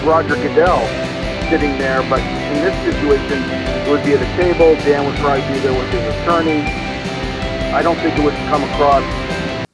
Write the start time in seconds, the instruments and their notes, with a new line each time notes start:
Already playing: picked electric bass G1, overdriven electric guitar G2 D3 G3
0.10 tambourine
0.28 picked electric bass B1, overdriven electric guitar B2 F#3 B3, electric slide guitar B4, snare, tambourine, crash
0.50 electric slide guitar C#5
0.65 picked electric bass C2, overdriven electric guitar C3 G3 C4 E4, electric slide guitar C5, kick, snare, crash, tambourine
0.84 picked electric bass C2, overdriven electric guitar G3 C4 E4, ride, tambourine
0.88 electric slide guitar E5
1.02 picked electric bass C2, overdriven electric guitar C3 G3 C4 E4, snare, ride, tambourine
1.21 picked electric bass C2, overdriven electric guitar C3 G3 C4 E4, kick, ride, tambourine
1.33 electric slide guitar D5
1.40 picked electric bass C2, overdriven electric guitar C3 G3 C4 E4, kick, snare, ride
1.45 electric slide guitar G5
1.59 picked electric bass C2, overdriven electric guitar G3 C4 E4, kick, ride, tambourine
1.64 electric slide guitar G5
1.79 picked electric bass E2, overdriven electric guitar C3 G3 C4 E4, snare, ride, tambourine
1.89 tambourine
1.97 picked electric bass A1, overdriven electric guitar G3 C4 E4, ride, tambourine
2.16 picked electric bass C2, overdriven electric guitar C3 G3 C4 E4, electric slide guitar F#5, kick, snare, ride, tambourine
2.34 picked electric bass C2, overdriven electric guitar C4 E4, ride, tambourine
2.39 overdriven electric guitar G3, electric slide guitar E5
2.46 tambourine
2.52 picked electric bass C2, overdriven electric guitar C3 G3 C4, snare, ride, tambourine
2.57 overdriven electric guitar E4
2.73 picked electric bass C2, overdriven electric guitar G3 C4 E4, kick, ride, tambourine
2.78 overdriven electric guitar C3
2.92 picked electric bass C2, overdriven electric guitar C3 G3 C4 E4, electric slide guitar C5, kick, snare, ride
3.10 picked electric bass C2, overdriven electric guitar G3 C4 E4, kick, ride, tambourine
3.28 picked electric bass E2, overdriven electric guitar C3 G3 C4 E4, electric slide guitar C5, snare, ride, tambourine
3.38 tambourine
3.47 picked electric bass F#1, overdriven electric guitar G3 C4 E4, electric slide guitar E5, ride, tambourine
3.66 picked electric bass G1, overdriven electric guitar G2 D3 G3 B3 D4, electric slide guitar D5, kick, snare, ride, tambourine
3.85 picked electric bass G1, overdriven electric guitar G3 B3 D4, electric slide guitar E5, ride, tambourine
3.94 tambourine
4.03 picked electric bass G1, overdriven electric guitar D3 G3 B3 D4, snare, ride, tambourine
4.22 picked electric bass G1, overdriven electric guitar G2 D3 G3 B3 D4, kick, ride, tambourine
4.41 picked electric bass G1, overdriven electric guitar D3 G3 B3 D4, electric slide guitar G5, kick, snare, ride
4.60 picked electric bass G1, overdriven electric guitar G3 B3 D4, electric slide guitar G5, kick, ride, tambourine
4.79 picked electric bass B1, overdriven electric guitar G2 D3 G3 B3 D4, snare, ride, tambourine
4.89 tambourine
4.97 picked electric bass E1, overdriven electric guitar G3 B3 D4, ride, tambourine
5.16 picked electric bass G1, overdriven electric guitar G2 D3 G3 B3 D4, electric slide guitar F#5, kick, snare, ride, tambourine
5.25 tambourine
5.34 picked electric bass G1, overdriven electric guitar G3 B3 D4, electric slide guitar E5, ride, tambourine
5.44 tambourine
5.53 picked electric bass G1, overdriven electric guitar D3 G3 B3 D4, snare, ride, tambourine
5.72 picked electric bass G1, overdriven electric guitar G2 D3 G3 B3 D4, kick, ride
5.82 tambourine
5.91 picked electric bass G1, overdriven electric guitar D3 G3 B3 D4, electric slide guitar D5, kick, snare, ride, tambourine
6.02 tambourine
6.11 picked electric bass G1, overdriven electric guitar G3 B3 D4, kick, ride, tambourine
6.29 picked electric bass B1, overdriven electric guitar G2 D3 G3 B3 D4, electric slide guitar B5, snare, ride, tambourine
6.48 picked electric bass B1, overdriven electric guitar G3 B3 D4, electric slide guitar G5, ride
6.66 picked electric bass C2, overdriven electric guitar C3 G3 C4 E4, electric slide guitar G5, kick, snare, crash, tambourine
6.85 picked electric bass C2, overdriven electric guitar C4 E4, electric slide guitar G5, ride
6.89 overdriven electric guitar G3
6.96 tambourine
7.04 picked electric bass C2, overdriven electric guitar C3 G3 C4 E4, snare, ride, tambourine
7.23 picked electric bass C2, overdriven electric guitar G3 C4 E4, kick, ride, tambourine
7.27 overdriven electric guitar C3
7.40 picked electric bass C2, overdriven electric guitar C3 G3, electric slide guitar E5, kick, snare, ride
7.44 overdriven electric guitar C4 E4
7.59 picked electric bass C2, overdriven electric guitar E4, electric slide guitar E5, kick, ride, tambourine
7.63 overdriven electric guitar G3 C4
7.79 picked electric bass E2, overdriven electric guitar C3 G3 C4 E4, snare, ride, tambourine
7.90 tambourine
7.98 picked electric bass A1, overdriven electric guitar G3 C4 E4, electric slide guitar F#5, ride, tambourine
8.16 picked electric bass C2, overdriven electric guitar C3 G3 C4, electric slide guitar G5, kick, snare, ride, tambourine
8.20 overdriven electric guitar E4
8.35 picked electric bass C2, overdriven electric guitar G3 C4 E4, ride, tambourine
8.46 tambourine
8.54 picked electric bass C2, overdriven electric guitar C3 G3 C4 E4, snare, ride, tambourine
8.73 picked electric bass C2, overdriven electric guitar C3 G3 C4 E4, electric slide guitar C6, kick, ride, tambourine
8.92 picked electric bass C2, overdriven electric guitar C3 G3 C4, kick, snare, ride
8.96 overdriven electric guitar E4
9.11 picked electric bass C2, overdriven electric guitar G3 C4 E4, kick, ride, tambourine
9.29 picked electric bass E2, overdriven electric guitar C3 G3 C4 E4, electric slide guitar C5, snare, ride, tambourine
9.41 tambourine
9.47 picked electric bass A1, overdriven electric guitar G3 C4 E4, electric slide guitar E5, ride, tambourine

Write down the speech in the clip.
Roger Goodell sitting there, but in this situation, it would be at a table. Dan would probably be there with his attorney I don't think it would come across